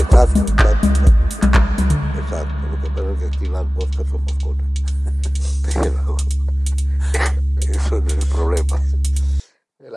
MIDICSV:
0, 0, Header, 1, 3, 480
1, 0, Start_track
1, 0, Tempo, 476190
1, 117, Time_signature, 4, 2, 24, 8
1, 9474, End_track
2, 0, Start_track
2, 0, Title_t, "Analog synth bass"
2, 0, Program_c, 0, 38
2, 116, Note_on_c, 0, 37, 102
2, 413, Note_off_c, 0, 37, 0
2, 477, Note_on_c, 0, 32, 80
2, 773, Note_off_c, 0, 32, 0
2, 836, Note_on_c, 0, 37, 88
2, 1133, Note_off_c, 0, 37, 0
2, 1198, Note_on_c, 0, 37, 101
2, 1277, Note_off_c, 0, 37, 0
2, 1436, Note_on_c, 0, 35, 105
2, 1733, Note_off_c, 0, 35, 0
2, 1796, Note_on_c, 0, 37, 97
2, 1957, Note_off_c, 0, 37, 0
2, 2036, Note_on_c, 0, 37, 89
2, 9474, Note_off_c, 0, 37, 0
2, 9474, End_track
3, 0, Start_track
3, 0, Title_t, "Drums"
3, 117, Note_on_c, 9, 36, 112
3, 118, Note_on_c, 9, 42, 55
3, 217, Note_off_c, 9, 36, 0
3, 218, Note_off_c, 9, 42, 0
3, 357, Note_on_c, 9, 46, 99
3, 357, Note_on_c, 9, 64, 90
3, 458, Note_off_c, 9, 46, 0
3, 458, Note_off_c, 9, 64, 0
3, 478, Note_on_c, 9, 42, 69
3, 579, Note_off_c, 9, 42, 0
3, 596, Note_on_c, 9, 36, 102
3, 597, Note_on_c, 9, 42, 54
3, 598, Note_on_c, 9, 39, 120
3, 697, Note_off_c, 9, 36, 0
3, 698, Note_off_c, 9, 42, 0
3, 699, Note_off_c, 9, 39, 0
3, 837, Note_on_c, 9, 46, 91
3, 837, Note_on_c, 9, 64, 90
3, 938, Note_off_c, 9, 46, 0
3, 938, Note_off_c, 9, 64, 0
3, 958, Note_on_c, 9, 42, 73
3, 1059, Note_off_c, 9, 42, 0
3, 1076, Note_on_c, 9, 36, 113
3, 1077, Note_on_c, 9, 42, 56
3, 1177, Note_off_c, 9, 36, 0
3, 1178, Note_off_c, 9, 42, 0
3, 1317, Note_on_c, 9, 46, 105
3, 1417, Note_off_c, 9, 46, 0
3, 1437, Note_on_c, 9, 42, 69
3, 1437, Note_on_c, 9, 64, 82
3, 1438, Note_on_c, 9, 39, 37
3, 1538, Note_off_c, 9, 42, 0
3, 1538, Note_off_c, 9, 64, 0
3, 1539, Note_off_c, 9, 39, 0
3, 1556, Note_on_c, 9, 36, 100
3, 1557, Note_on_c, 9, 39, 121
3, 1557, Note_on_c, 9, 42, 54
3, 1557, Note_on_c, 9, 64, 81
3, 1657, Note_off_c, 9, 36, 0
3, 1658, Note_off_c, 9, 39, 0
3, 1658, Note_off_c, 9, 42, 0
3, 1658, Note_off_c, 9, 64, 0
3, 1796, Note_on_c, 9, 46, 91
3, 1796, Note_on_c, 9, 48, 62
3, 1897, Note_off_c, 9, 46, 0
3, 1897, Note_off_c, 9, 48, 0
3, 1916, Note_on_c, 9, 42, 72
3, 1916, Note_on_c, 9, 47, 74
3, 2017, Note_off_c, 9, 42, 0
3, 2017, Note_off_c, 9, 47, 0
3, 2036, Note_on_c, 9, 42, 50
3, 2036, Note_on_c, 9, 49, 83
3, 2137, Note_off_c, 9, 42, 0
3, 2137, Note_off_c, 9, 49, 0
3, 2397, Note_on_c, 9, 42, 65
3, 2497, Note_off_c, 9, 42, 0
3, 2515, Note_on_c, 9, 42, 51
3, 2616, Note_off_c, 9, 42, 0
3, 2877, Note_on_c, 9, 42, 65
3, 2978, Note_off_c, 9, 42, 0
3, 2997, Note_on_c, 9, 42, 52
3, 3098, Note_off_c, 9, 42, 0
3, 3357, Note_on_c, 9, 42, 66
3, 3458, Note_off_c, 9, 42, 0
3, 3476, Note_on_c, 9, 42, 53
3, 3577, Note_off_c, 9, 42, 0
3, 3838, Note_on_c, 9, 42, 67
3, 3939, Note_off_c, 9, 42, 0
3, 3957, Note_on_c, 9, 42, 51
3, 4057, Note_off_c, 9, 42, 0
3, 4318, Note_on_c, 9, 42, 63
3, 4419, Note_off_c, 9, 42, 0
3, 4437, Note_on_c, 9, 42, 49
3, 4538, Note_off_c, 9, 42, 0
3, 4798, Note_on_c, 9, 42, 63
3, 4898, Note_off_c, 9, 42, 0
3, 4917, Note_on_c, 9, 42, 51
3, 5018, Note_off_c, 9, 42, 0
3, 5278, Note_on_c, 9, 42, 65
3, 5378, Note_off_c, 9, 42, 0
3, 5397, Note_on_c, 9, 42, 52
3, 5498, Note_off_c, 9, 42, 0
3, 5758, Note_on_c, 9, 42, 66
3, 5858, Note_off_c, 9, 42, 0
3, 5877, Note_on_c, 9, 42, 49
3, 5977, Note_off_c, 9, 42, 0
3, 6238, Note_on_c, 9, 42, 62
3, 6338, Note_off_c, 9, 42, 0
3, 6357, Note_on_c, 9, 42, 49
3, 6458, Note_off_c, 9, 42, 0
3, 6717, Note_on_c, 9, 42, 62
3, 6818, Note_off_c, 9, 42, 0
3, 6837, Note_on_c, 9, 42, 50
3, 6938, Note_off_c, 9, 42, 0
3, 7197, Note_on_c, 9, 42, 62
3, 7298, Note_off_c, 9, 42, 0
3, 7316, Note_on_c, 9, 42, 49
3, 7417, Note_off_c, 9, 42, 0
3, 7677, Note_on_c, 9, 42, 64
3, 7778, Note_off_c, 9, 42, 0
3, 7796, Note_on_c, 9, 42, 49
3, 7897, Note_off_c, 9, 42, 0
3, 8158, Note_on_c, 9, 42, 61
3, 8258, Note_off_c, 9, 42, 0
3, 8277, Note_on_c, 9, 42, 47
3, 8378, Note_off_c, 9, 42, 0
3, 8639, Note_on_c, 9, 42, 63
3, 8739, Note_off_c, 9, 42, 0
3, 8758, Note_on_c, 9, 42, 47
3, 8859, Note_off_c, 9, 42, 0
3, 9118, Note_on_c, 9, 42, 62
3, 9219, Note_off_c, 9, 42, 0
3, 9238, Note_on_c, 9, 42, 49
3, 9339, Note_off_c, 9, 42, 0
3, 9474, End_track
0, 0, End_of_file